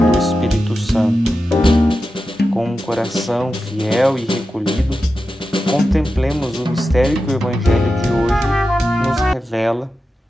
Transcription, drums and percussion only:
0.13 kick, ride
0.51 hi-hat pedal, ride
0.76 ride
0.89 kick, ride
1.26 kick, hi-hat pedal, ride
1.52 ride
1.64 snare
1.89 snare
2.02 snare, hi-hat pedal
2.15 snare
2.27 snare
2.39 high tom
2.65 high tom
2.77 snare, hi-hat pedal
2.90 snare
3.03 snare
3.15 snare
3.40 floor tom
3.53 snare, hi-hat pedal
3.65 snare
3.78 snare
3.90 snare
4.03 snare
4.16 snare
4.28 snare, hi-hat pedal
4.66 snare
4.78 kick
4.91 snare
5.02 kick, hi-hat pedal
5.15 snare
5.27 snare
5.40 snare
5.53 snare
5.66 snare
5.79 hi-hat pedal, high tom
5.91 kick
6.04 snare
6.16 kick
6.29 snare
6.41 snare
6.53 snare, hi-hat pedal
6.65 mid tom
6.77 mid tom
6.90 kick
7.03 snare
7.15 floor tom
7.28 floor tom, hi-hat pedal
7.41 floor tom
7.53 floor tom
7.65 kick, crash
8.04 kick, hi-hat pedal, ride
8.28 kick, ride
8.42 kick, ride
8.80 kick, hi-hat pedal, ride
9.04 ride
9.17 kick, ride

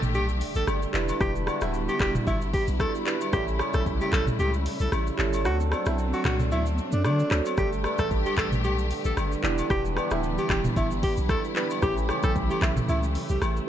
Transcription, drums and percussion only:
0.02 mid tom, shaker
0.15 high agogo, shaker
0.29 shaker
0.41 open hi-hat, shaker
0.55 shaker
0.67 cross-stick, high agogo, shaker
0.82 shaker
0.94 clap, shaker
1.09 high agogo, shaker
1.21 kick, cross-stick, shaker
1.36 shaker
1.47 cross-stick, high agogo, shaker
1.61 cross-stick, shaker
1.74 shaker
1.89 high agogo, shaker
2.00 kick, cross-stick, clap, shaker
2.15 mid tom, shaker
2.27 kick, high agogo, shaker
2.42 shaker
2.54 kick, open hi-hat, shaker
2.67 shaker
2.80 kick, cross-stick, high agogo, shaker
2.95 shaker
3.06 clap, shaker
3.21 high agogo, shaker
3.33 kick, cross-stick, shaker
3.48 shaker
3.59 cross-stick, high agogo, shaker
3.74 kick, cross-stick, shaker
3.86 kick, shaker
4.01 high agogo, shaker
4.12 kick, cross-stick, clap, shaker
4.27 mid tom, shaker
4.39 high agogo, shaker
4.54 shaker
4.66 open hi-hat, shaker
4.80 shaker
4.92 cross-stick, high agogo, shaker
5.07 shaker
5.19 clap, shaker
5.33 high agogo, shaker
5.45 cross-stick, shaker
5.60 shaker
5.72 cross-stick, high agogo, shaker
5.86 cross-stick, shaker
5.98 shaker
6.13 high agogo, shaker
6.25 cross-stick, clap, mid tom, shaker
6.40 mid tom, shaker
6.52 high agogo, shaker
6.66 shaker
6.78 shaker
6.92 shaker
7.05 cross-stick, high agogo, shaker
7.20 shaker
7.31 cross-stick, clap, shaker
7.46 high agogo, shaker
7.58 kick, cross-stick, shaker
7.73 shaker
7.84 cross-stick, high agogo, shaker
7.98 kick, cross-stick, shaker
8.11 kick, shaker
8.26 high agogo, shaker
8.37 kick, cross-stick, clap, shaker
8.52 mid tom, shaker
8.64 high agogo, shaker
8.79 shaker
8.91 open hi-hat, shaker
9.05 shaker
9.17 cross-stick, high agogo, shaker
9.32 shaker
9.44 clap, shaker
9.58 high agogo, shaker
9.70 kick, cross-stick, shaker
9.85 shaker
9.97 cross-stick, high agogo, shaker
10.11 cross-stick, shaker
10.23 shaker
10.38 high agogo, shaker
10.49 kick, cross-stick, clap, shaker
10.64 mid tom, shaker
10.76 kick, high agogo, shaker
10.91 shaker
11.03 kick, open hi-hat, shaker
11.17 shaker
11.29 kick, cross-stick, high agogo, shaker
11.44 shaker
11.56 clap, shaker
11.70 high agogo, shaker
11.82 kick, cross-stick, shaker
11.97 shaker
12.09 cross-stick, high agogo, shaker
12.23 kick, cross-stick, shaker
12.36 kick, shaker
12.50 high agogo, shaker
12.62 kick, cross-stick, clap, shaker
12.77 mid tom, shaker
12.89 high agogo, shaker
13.03 shaker
13.15 open hi-hat, shaker
13.29 shaker
13.42 cross-stick, high agogo, shaker
13.57 shaker

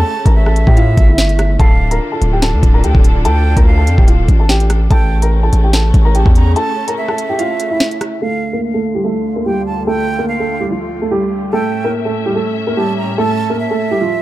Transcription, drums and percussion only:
0.26 kick, closed hi-hat
0.46 cross-stick
0.56 closed hi-hat
0.67 kick
0.77 closed hi-hat
0.97 kick, closed hi-hat
1.18 snare
1.29 closed hi-hat
1.39 cross-stick, closed hi-hat
1.60 kick, closed hi-hat
1.91 closed hi-hat
2.22 closed hi-hat
2.42 snare, closed hi-hat
2.63 kick, closed hi-hat
2.84 closed hi-hat
2.95 kick
3.04 closed hi-hat
3.25 closed hi-hat
3.57 kick, closed hi-hat
3.87 closed hi-hat
3.98 kick
4.08 closed hi-hat
4.28 kick, closed hi-hat
4.49 snare
4.60 closed hi-hat
4.70 cross-stick, closed hi-hat
4.91 kick, closed hi-hat
5.22 closed hi-hat
5.53 closed hi-hat
5.73 snare, closed hi-hat
5.94 kick, closed hi-hat
6.15 closed hi-hat
6.26 kick
6.35 closed hi-hat
6.56 closed hi-hat
6.88 closed hi-hat
7.08 cross-stick
7.18 closed hi-hat
7.39 closed hi-hat
7.60 closed hi-hat
7.80 snare
7.91 closed hi-hat
8.01 cross-stick, closed hi-hat

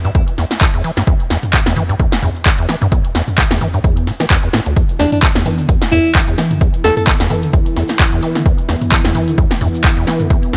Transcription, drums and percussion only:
0.05 closed hi-hat, shaker
0.15 kick, closed hi-hat, shaker
0.28 closed hi-hat, shaker
0.38 snare, open hi-hat
0.51 snare, closed hi-hat, shaker
0.61 kick, clap, closed hi-hat, shaker
0.74 closed hi-hat, shaker
0.84 open hi-hat
0.97 snare, closed hi-hat, shaker
1.07 kick, closed hi-hat, shaker
1.20 closed hi-hat, shaker
1.30 snare, open hi-hat
1.43 closed hi-hat, mid tom, shaker
1.53 kick, clap, closed hi-hat, shaker
1.66 snare, closed hi-hat, shaker
1.76 mid tom, open hi-hat
1.89 closed hi-hat, shaker
1.99 kick, closed hi-hat, shaker
2.12 snare, closed hi-hat, shaker
2.23 mid tom, open hi-hat
2.35 shaker
2.46 kick, clap, closed hi-hat, shaker
2.58 closed hi-hat, shaker
2.69 snare, open hi-hat
2.82 closed hi-hat, mid tom, shaker
2.92 kick, closed hi-hat, shaker
3.05 closed hi-hat, shaker
3.15 snare, open hi-hat
3.27 closed hi-hat, mid tom, shaker
3.38 kick, clap, closed hi-hat, shaker
3.51 snare, closed hi-hat, shaker
3.61 mid tom, open hi-hat
3.74 closed hi-hat, shaker
3.84 kick, closed hi-hat, shaker
3.97 closed hi-hat, shaker
4.07 snare, open hi-hat
4.20 snare, closed hi-hat, shaker
4.30 kick, clap, closed hi-hat, shaker
4.43 closed hi-hat, shaker
4.53 snare, open hi-hat
4.66 closed hi-hat, shaker
4.76 kick, closed hi-hat, shaker
4.89 closed hi-hat, shaker
5.00 snare, open hi-hat
5.12 closed hi-hat, mid tom, shaker
5.23 kick, clap, closed hi-hat, shaker
5.35 snare, closed hi-hat, shaker
5.46 mid tom, open hi-hat
5.59 closed hi-hat, shaker
5.69 kick, closed hi-hat, shaker
5.82 snare, closed hi-hat, shaker
5.92 mid tom, open hi-hat
6.04 shaker
6.14 kick, clap, closed hi-hat, shaker
6.28 closed hi-hat, shaker
6.38 snare, open hi-hat
6.51 closed hi-hat, mid tom, shaker
6.60 kick, closed hi-hat, shaker
6.73 closed hi-hat, shaker
6.84 snare, open hi-hat
6.97 closed hi-hat, mid tom, shaker
7.07 kick, clap, closed hi-hat, shaker
7.20 snare, closed hi-hat, shaker
7.30 mid tom, open hi-hat
7.43 closed hi-hat, shaker
7.53 kick, closed hi-hat, shaker
7.66 closed hi-hat, shaker
7.76 snare, open hi-hat
7.88 snare, closed hi-hat, shaker
7.99 kick, clap, closed hi-hat, shaker
8.12 closed hi-hat, shaker
8.23 open hi-hat
8.35 snare, closed hi-hat, shaker
8.45 kick, closed hi-hat, shaker
8.58 closed hi-hat, shaker
8.69 snare, open hi-hat
8.82 closed hi-hat, mid tom, shaker
8.92 kick, clap, closed hi-hat, shaker
9.04 snare, closed hi-hat, shaker
9.15 mid tom, open hi-hat
9.28 closed hi-hat, shaker
9.38 kick, closed hi-hat, shaker
9.51 snare, closed hi-hat, shaker
9.61 mid tom, open hi-hat
9.75 shaker
9.84 kick, clap, closed hi-hat, shaker
9.97 closed hi-hat, shaker
10.07 snare, open hi-hat
10.19 closed hi-hat, mid tom, shaker
10.30 kick, closed hi-hat, shaker
10.43 closed hi-hat, shaker
10.53 snare, open hi-hat

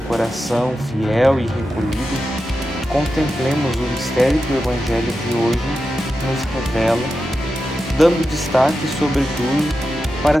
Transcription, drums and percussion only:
0.11 snare
0.23 snare
0.45 snare
0.57 high tom
0.80 high tom
0.91 mid tom
1.14 mid tom
1.25 mid tom
1.48 mid tom
1.59 floor tom
1.70 floor tom
1.81 floor tom
1.93 kick, crash
2.16 ride
2.38 snare, ride
2.50 kick
2.62 ride
2.83 kick, ride
3.06 kick, ride
3.29 snare, ride
3.41 snare
3.51 ride
3.74 kick, ride
3.97 ride
4.20 snare, ride
4.30 kick
4.43 ride
4.64 kick, ride
4.87 kick, ride
5.10 snare, ride
5.31 ride
5.53 kick, ride
5.76 ride
5.98 snare, ride
6.10 kick
6.20 ride
6.43 kick, ride
6.66 kick, ride
6.88 snare, ride
7.00 snare
7.11 ride
7.33 kick, ride
7.56 ride
7.79 snare, ride
7.90 kick
8.01 ride
8.23 kick, ride
8.46 ride
8.69 snare, ride
8.81 snare
8.92 ride
9.14 kick, crash
9.37 ride
9.59 snare, ride
9.71 kick
9.82 ride
10.04 kick, ride
10.27 kick, ride

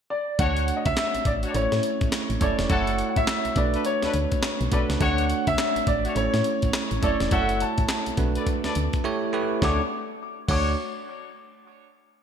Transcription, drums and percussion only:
0.39 kick, closed hi-hat
0.57 closed hi-hat
0.68 closed hi-hat
0.85 kick, closed hi-hat
0.97 snare, clap, closed hi-hat
1.15 closed hi-hat
1.25 kick, closed hi-hat
1.43 closed hi-hat
1.54 closed hi-hat
1.72 snare, closed hi-hat
1.83 closed hi-hat
2.01 kick, closed hi-hat
2.12 snare, clap, closed hi-hat
2.30 closed hi-hat
2.41 kick, closed hi-hat
2.59 snare, closed hi-hat
2.69 kick, closed hi-hat
2.87 closed hi-hat
2.98 closed hi-hat
3.16 kick, closed hi-hat
3.27 snare, clap, closed hi-hat
3.45 closed hi-hat
3.56 kick, closed hi-hat
3.74 closed hi-hat
3.85 closed hi-hat
4.03 snare, closed hi-hat
4.14 closed hi-hat
4.32 kick, closed hi-hat
4.43 snare, clap, closed hi-hat
4.61 closed hi-hat
4.72 kick, closed hi-hat
4.90 snare, closed hi-hat
5.00 kick, closed hi-hat
5.18 closed hi-hat
5.30 closed hi-hat
5.47 kick, closed hi-hat
5.58 snare, clap, closed hi-hat
5.76 closed hi-hat
5.87 kick, closed hi-hat
6.05 closed hi-hat
6.16 closed hi-hat
6.34 snare, closed hi-hat
6.44 closed hi-hat
6.62 kick, closed hi-hat
6.73 snare, clap, closed hi-hat
6.91 closed hi-hat
7.03 kick, closed hi-hat
7.20 snare, closed hi-hat
7.31 kick, closed hi-hat
7.49 closed hi-hat
7.60 closed hi-hat
7.78 kick, closed hi-hat
7.88 snare, clap, closed hi-hat
8.06 closed hi-hat
8.17 kick, closed hi-hat
8.35 closed hi-hat
8.47 kick, closed hi-hat
8.64 snare, closed hi-hat
8.75 closed hi-hat
8.93 kick, closed hi-hat
9.62 kick, snare
10.49 kick, crash

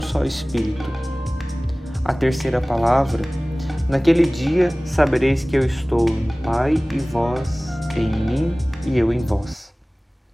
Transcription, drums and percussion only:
0.03 cross-stick, shaker
0.11 kick, shaker
0.26 shaker
0.49 shaker
0.57 finger snap, shaker
0.80 cross-stick
0.95 cross-stick
1.03 shaker
1.26 kick, shaker
1.41 finger snap
1.49 shaker
1.64 kick
1.86 shaker
1.94 kick, shaker
2.09 shaker
2.32 shaker
2.40 finger snap, shaker
2.55 kick
2.63 cross-stick
2.78 cross-stick
2.86 shaker
3.09 kick, cross-stick, shaker
3.24 finger snap
3.32 shaker
3.70 cross-stick, shaker
3.78 kick, shaker
3.92 shaker
4.15 shaker
4.24 finger snap, shaker
4.47 cross-stick
4.61 cross-stick
4.70 shaker
4.93 kick, shaker
5.07 finger snap
5.15 shaker
5.30 kick
5.53 shaker
5.61 kick, shaker
5.76 shaker
5.99 shaker
6.07 finger snap, shaker
6.22 kick
6.30 cross-stick
6.44 cross-stick
6.53 shaker
6.76 kick, cross-stick, shaker
6.90 finger snap
6.99 shaker
7.36 cross-stick, shaker
7.45 kick, shaker
7.59 shaker
7.82 shaker
7.90 finger snap, shaker
8.13 cross-stick
8.28 cross-stick
8.36 shaker
8.59 kick, shaker
8.73 finger snap
8.82 shaker
8.97 kick
9.19 shaker
9.28 kick, shaker
9.42 shaker

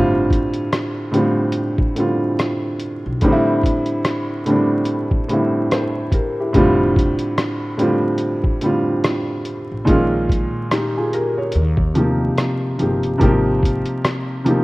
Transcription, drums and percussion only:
0.30 kick, closed hi-hat
0.54 closed hi-hat
0.73 cross-stick, closed hi-hat
1.14 closed hi-hat
1.52 closed hi-hat
1.78 kick
1.96 closed hi-hat
2.39 cross-stick, closed hi-hat
2.80 closed hi-hat
3.21 kick, closed hi-hat
3.63 kick, closed hi-hat
3.86 closed hi-hat
4.05 cross-stick, closed hi-hat
4.46 closed hi-hat
4.85 closed hi-hat
5.11 kick
5.29 closed hi-hat
5.71 cross-stick, closed hi-hat
6.12 kick, closed hi-hat
6.54 kick, closed hi-hat
6.96 kick, closed hi-hat
7.19 closed hi-hat
7.38 cross-stick, closed hi-hat
7.79 closed hi-hat
8.18 closed hi-hat
8.44 kick
8.61 closed hi-hat
9.04 cross-stick, closed hi-hat
9.45 closed hi-hat
9.87 kick, closed hi-hat
10.29 kick, closed hi-hat
10.71 cross-stick, closed hi-hat
11.13 closed hi-hat
11.52 closed hi-hat
11.77 kick
11.95 closed hi-hat
12.38 cross-stick, closed hi-hat
12.79 closed hi-hat
13.03 closed hi-hat
13.21 kick, closed hi-hat
13.63 kick, closed hi-hat
13.86 closed hi-hat
14.04 cross-stick, closed hi-hat
14.46 closed hi-hat

